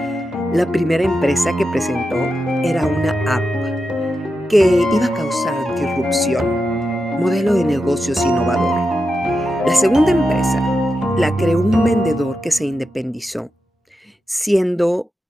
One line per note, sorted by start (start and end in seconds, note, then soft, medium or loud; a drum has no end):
0.00 0.18 A#2 medium
0.00 0.16 C#4 medium
0.00 0.68 F5 medium
0.33 0.94 F2 medium
0.33 0.52 A#3 medium
0.33 1.37 G5 medium
0.33 frame drum soft
0.68 0.87 F4 medium
1.03 1.96 F2 medium
1.03 1.42 F4 medium
1.03 1.23 A#5 medium
1.03 frame drum soft
1.22 1.39 G#5 medium
1.38 1.59 C6 medium
1.58 1.76 A#5 medium
1.75 1.95 D#4 medium
1.75 2.86 G#4 medium
1.75 1.96 G#5 medium
1.95 2.11 G5 medium
2.10 2.72 C3 medium
2.10 2.30 F4 medium
2.10 2.32 F5 medium
2.10 frame drum soft
2.31 2.45 G#5 medium
2.46 2.66 C4 medium
2.46 2.67 G5 medium
2.66 2.85 F5 medium
2.81 3.74 G#2 medium
2.81 3.20 D#4 medium
2.81 4.26 D#5 medium
2.81 frame drum medium
3.21 4.30 G4 medium
3.53 3.73 C#4 medium
3.89 4.51 D#3 medium
3.89 4.09 C4 medium
3.89 frame drum soft
4.25 4.44 G4 medium
4.60 5.52 A#2 medium
4.60 4.99 F4 medium
4.60 8.28 C#5 medium
4.60 4.66 A#5 medium
4.60 frame drum soft
4.79 4.97 C6 medium
4.95 5.14 A#5 medium
5.13 5.31 C#6 medium
5.30 5.52 D#4 medium
5.30 6.43 A#4 soft
5.30 5.50 C6 medium
5.49 5.67 A#5 medium
5.65 6.29 F2 medium
5.65 5.88 F4 medium
5.65 5.84 G#5 medium
5.65 frame drum soft
5.83 6.01 G5 medium
6.02 6.23 C#4 medium
6.02 7.14 C#5 medium
6.02 6.22 F5 medium
6.20 6.37 G#5 medium
6.38 7.31 A#2 medium
6.38 6.78 F4 medium
6.38 7.77 F5 medium
6.38 frame drum medium
7.12 7.31 C#4 medium
7.47 8.07 F2 medium
7.47 7.66 A#3 medium
7.47 frame drum soft
7.83 8.02 F4 medium
8.16 9.09 F2 loud
8.16 8.57 F4 medium
8.16 10.00 F5 medium
8.16 8.35 A#5 medium
8.16 frame drum medium
8.37 8.57 G#5 medium
8.56 8.73 C6 medium
8.72 8.92 A#5 medium
8.90 9.09 D#4 medium
8.90 9.10 G#5 medium
9.08 9.30 G5 medium
9.24 9.85 C#2 medium
9.24 9.44 F4 medium
9.24 frame drum soft
9.29 9.47 G#5 medium
9.45 9.62 A#5 medium
9.59 9.79 C4 medium
9.59 10.27 D#5 medium
9.63 9.83 C6 medium
9.81 10.01 G#5 medium
9.95 10.87 C2 loud
9.95 10.34 D#4 medium
9.95 11.33 G5 medium
9.95 frame drum soft
9.99 11.04 A#5 medium
10.29 11.40 G5 medium
10.67 10.86 C4 medium
11.01 11.63 G2 medium
11.01 11.21 A#3 medium
11.01 12.04 C6 medium
11.01 frame drum soft
11.38 11.57 F4 medium
11.73 12.07 A#2 medium
11.73 12.06 A#3 medium
11.73 12.06 F5 medium
11.73 13.47 C#6 medium
11.73 frame drum medium